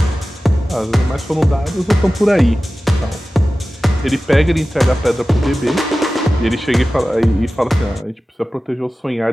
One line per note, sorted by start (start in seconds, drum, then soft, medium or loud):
0.11 shaker soft
0.21 open hi-hat loud
0.21 ride medium
0.21 shaker medium
0.35 closed hi-hat medium
0.35 shaker soft
0.46 kick loud
0.46 closed hi-hat medium
0.46 ride medium
0.46 shaker soft
0.70 open hi-hat loud
0.70 ride medium
0.70 shaker medium
0.83 closed hi-hat medium
0.83 shaker soft
0.94 kick loud
0.94 clap loud
0.94 closed hi-hat medium
0.94 ride medium
0.94 shaker soft
1.08 shaker soft
1.18 open hi-hat loud
1.18 ride medium
1.18 shaker medium
1.32 closed hi-hat medium
1.32 shaker soft
1.42 kick loud
1.42 closed hi-hat medium
1.42 ride medium
1.42 shaker soft
1.67 clap soft
1.67 open hi-hat loud
1.67 ride medium
1.67 shaker medium
1.80 closed hi-hat medium
1.80 shaker soft
1.91 kick loud
1.91 clap loud
1.91 closed hi-hat medium
1.91 ride medium
1.91 shaker soft
2.05 shaker soft
2.15 open hi-hat loud
2.15 ride medium
2.15 shaker medium
2.28 closed hi-hat medium
2.28 shaker soft
2.39 kick loud
2.39 closed hi-hat medium
2.39 ride medium
2.39 shaker soft
2.63 open hi-hat loud
2.63 ride medium
2.63 shaker medium
2.77 closed hi-hat medium
2.77 shaker soft
2.88 kick loud
2.88 clap loud
2.88 shaker soft
3.02 shaker soft
3.12 open hi-hat loud
3.12 ride medium
3.12 shaker medium
3.25 closed hi-hat medium
3.25 shaker soft
3.36 kick loud
3.36 closed hi-hat medium
3.36 ride medium
3.36 shaker soft
3.60 open hi-hat loud
3.60 ride medium
3.60 shaker medium
3.74 closed hi-hat medium
3.74 shaker soft
3.84 kick loud
3.84 clap loud
3.84 closed hi-hat medium
3.84 ride medium
3.84 shaker soft
3.98 shaker soft
4.08 open hi-hat loud
4.08 ride medium
4.08 shaker medium
4.22 closed hi-hat medium
4.22 shaker soft
4.33 kick loud
4.33 closed hi-hat medium
4.33 ride medium
4.33 shaker soft
4.47 shaker soft
4.57 open hi-hat loud
4.57 ride medium
4.57 shaker medium
4.70 closed hi-hat medium
4.70 shaker soft
4.81 kick loud
4.81 clap loud
4.81 shaker soft
4.95 shaker soft
5.05 open hi-hat loud
5.05 ride medium
5.05 shaker medium
5.19 closed hi-hat medium
5.19 shaker soft
5.29 kick loud
5.29 snare medium
5.29 closed hi-hat medium
5.29 ride medium
5.29 shaker soft
5.43 snare medium
5.43 shaker soft
5.54 open hi-hat loud
5.54 ride medium
5.54 shaker medium
5.67 snare medium
5.67 closed hi-hat medium
5.67 shaker soft
5.78 snare medium
5.78 clap loud
5.78 closed hi-hat medium
5.78 ride medium
5.78 shaker soft
5.91 snare medium
5.91 shaker soft
6.02 snare medium
6.02 open hi-hat loud
6.02 ride medium
6.02 shaker medium
6.16 snare medium
6.16 closed hi-hat medium
6.16 shaker soft
6.26 kick loud
6.26 shaker soft
6.51 shaker medium
6.64 shaker soft
6.75 kick loud
6.75 clap loud
6.75 shaker soft
6.99 shaker medium
7.13 shaker soft
7.23 kick loud
7.23 shaker soft
7.48 shaker medium
7.61 shaker soft
7.71 kick medium
7.71 clap loud
7.71 shaker soft
7.96 shaker medium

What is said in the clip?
As demais foram dadas ou estão por aí. Tal. Ele pega, ele entrega a pedra pro bebê. E ele chega e fala, e fala assim: ó, a gente precisa proteger o sonhar